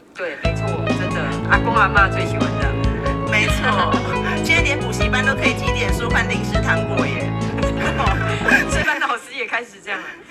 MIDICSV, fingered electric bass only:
0, 0, Header, 1, 2, 480
1, 0, Start_track
1, 0, Tempo, 435098
1, 496, Time_signature, 7, 3, 24, 8
1, 9751, End_track
2, 0, Start_track
2, 0, Title_t, "Fingered electric bass"
2, 0, Program_c, 0, 33
2, 497, Note_on_c, 0, 33, 80
2, 814, Note_off_c, 0, 33, 0
2, 857, Note_on_c, 0, 33, 82
2, 1174, Note_off_c, 0, 33, 0
2, 1213, Note_on_c, 0, 33, 77
2, 1532, Note_off_c, 0, 33, 0
2, 1571, Note_on_c, 0, 33, 74
2, 1891, Note_off_c, 0, 33, 0
2, 1930, Note_on_c, 0, 37, 78
2, 2145, Note_off_c, 0, 37, 0
2, 2182, Note_on_c, 0, 33, 79
2, 2497, Note_off_c, 0, 33, 0
2, 2533, Note_on_c, 0, 33, 85
2, 2853, Note_off_c, 0, 33, 0
2, 2904, Note_on_c, 0, 33, 75
2, 3219, Note_off_c, 0, 33, 0
2, 3261, Note_on_c, 0, 33, 72
2, 3577, Note_off_c, 0, 33, 0
2, 3615, Note_on_c, 0, 33, 78
2, 3828, Note_off_c, 0, 33, 0
2, 3864, Note_on_c, 0, 32, 80
2, 4179, Note_off_c, 0, 32, 0
2, 4217, Note_on_c, 0, 32, 84
2, 4535, Note_off_c, 0, 32, 0
2, 4571, Note_on_c, 0, 32, 79
2, 4891, Note_off_c, 0, 32, 0
2, 4944, Note_on_c, 0, 32, 68
2, 5259, Note_off_c, 0, 32, 0
2, 5303, Note_on_c, 0, 35, 76
2, 5513, Note_off_c, 0, 35, 0
2, 5539, Note_on_c, 0, 32, 79
2, 5856, Note_off_c, 0, 32, 0
2, 5912, Note_on_c, 0, 32, 84
2, 6223, Note_off_c, 0, 32, 0
2, 6256, Note_on_c, 0, 32, 76
2, 6574, Note_off_c, 0, 32, 0
2, 6630, Note_on_c, 0, 32, 66
2, 6942, Note_off_c, 0, 32, 0
2, 6992, Note_on_c, 0, 35, 72
2, 7197, Note_off_c, 0, 35, 0
2, 7222, Note_on_c, 0, 33, 78
2, 7537, Note_off_c, 0, 33, 0
2, 7582, Note_on_c, 0, 33, 83
2, 7897, Note_off_c, 0, 33, 0
2, 7952, Note_on_c, 0, 33, 73
2, 8262, Note_off_c, 0, 33, 0
2, 8298, Note_on_c, 0, 33, 72
2, 8614, Note_off_c, 0, 33, 0
2, 8664, Note_on_c, 0, 37, 80
2, 8872, Note_off_c, 0, 37, 0
2, 8905, Note_on_c, 0, 33, 75
2, 9218, Note_off_c, 0, 33, 0
2, 9271, Note_on_c, 0, 33, 89
2, 9581, Note_off_c, 0, 33, 0
2, 9625, Note_on_c, 0, 33, 80
2, 9751, Note_off_c, 0, 33, 0
2, 9751, End_track
0, 0, End_of_file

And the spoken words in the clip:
对，没错，真的，阿公阿妈最喜欢这样。没错，现在连补习班都可以几点说换零食糖果耶。真的，补习班老师也开始这样。